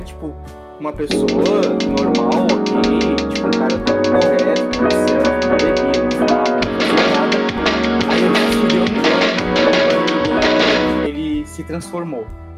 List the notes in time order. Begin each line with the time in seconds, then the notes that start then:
1.09 F#3 G#3 A#3 C#4 D#4 F#4 G#4 A#4 C#5, closed hi-hat
1.28 closed hi-hat
1.36 F#3 A#3 C#4 D#4 G#4
1.46 closed hi-hat
1.63 closed hi-hat
1.80 closed hi-hat
1.97 closed hi-hat
2.03 F#3 A#3 C#4
2.08 D#4 A#4
2.15 closed hi-hat
2.32 closed hi-hat
2.47 F#3 A#3 C#4 D#4 G#4, closed hi-hat
2.66 closed hi-hat
2.74 F#3 A#3 C#4 D#4 G#4
2.84 closed hi-hat
3.01 closed hi-hat
3.18 closed hi-hat
3.35 closed hi-hat
3.43 F#3 A#3 C#4 D#4 A#4
3.53 closed hi-hat
3.69 F#3 D#4 B4, closed hi-hat
3.86 B3 D#4 F#4 G#4 C#5, closed hi-hat
4.04 closed hi-hat
4.12 B3 D#4 F#4 G#4 C#5
4.21 closed hi-hat
4.39 closed hi-hat
4.56 closed hi-hat
4.73 closed hi-hat
4.79 B3 D#4 F#4
4.84 G#4 D#5
4.90 closed hi-hat
5.08 closed hi-hat
5.23 B3 D#4 F#4 G#4 C#5, closed hi-hat
5.42 closed hi-hat
5.50 B3 D#4 F#4 G#4 C#5
5.59 closed hi-hat
5.77 closed hi-hat
5.94 closed hi-hat
6.11 closed hi-hat
6.18 B3 D#4 F#4 G#4 D#5
6.27 B3 D#4 F#4 G#4 F5, closed hi-hat
6.46 closed hi-hat
6.61 F#3 G#3 A#3 C#4 D#4 F#4 G#4 A#4 C#5, kick, closed hi-hat, ride
6.80 snare, closed hi-hat, ride
6.87 F#3 A#3 C#4 D#4 G#4, ride
6.97 snare, closed hi-hat, ride
7.14 closed hi-hat, ride
7.32 closed hi-hat, ride
7.49 kick, closed hi-hat, ride
7.55 F#3 A#3 C#4
7.60 D#4 A#4
7.66 snare, closed hi-hat, ride
7.76 ride
7.83 closed hi-hat, ride
7.99 F#3 A#3 C#4 D#4 G#4, kick, closed hi-hat, ride
8.09 snare
8.17 closed hi-hat, ride
8.25 F#3 A#3 C#4 D#4 G#4
8.35 snare, closed hi-hat, ride
8.44 ride
8.52 closed hi-hat, ride
8.70 closed hi-hat, ride
8.86 kick, closed hi-hat, ride
8.94 F#3 A#3 C#4 D#4 A#4, ride
9.04 snare, closed hi-hat, ride
9.21 F#3 D#4 B4 C#5, snare, closed hi-hat, ride
9.37 B3 D#4 F#4 G#4 C#5, kick, closed hi-hat, ride
9.56 snare, closed hi-hat, ride
9.63 B3 D#4 F#4 G#4 C#5, ride
9.73 snare, closed hi-hat, ride
9.90 closed hi-hat, ride
10.07 closed hi-hat, ride
10.25 kick, closed hi-hat, ride
10.30 B3 D#4 F#4
10.35 G#4 D#5
10.42 snare, closed hi-hat, ride
10.51 ride
10.59 snare, closed hi-hat, ride
10.63 snare, ride
10.68 snare, ride